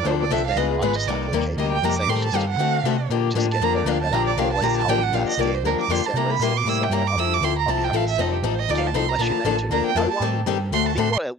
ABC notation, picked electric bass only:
X:1
M:4/4
L:1/8
Q:"Swing" 1/4=236
K:Gm
V:1 name="Picked electric bass" clef=bass
D,,2 C,,2 ^C,,2 ^G,,,2 | C,,2 E,,2 D,,2 F,,2 | A,,2 G,,2 D,2 C,2 | B,,2 A,,2 F,,2 D,,2 |
B,,,2 C,,2 B,,,2 A,,,2 | B,,, z C,,2 D,, z F,, z | C,2 B,,2 A,,2 G,,2 | F,,2 D,,2 C,,2 A,,,2 |
F,,,2 A,,,2 D,,2 C,,2 | B,,, z A,,,2 D,, z F,, z | A,,2 G,,2 D,,2 A,,2 |]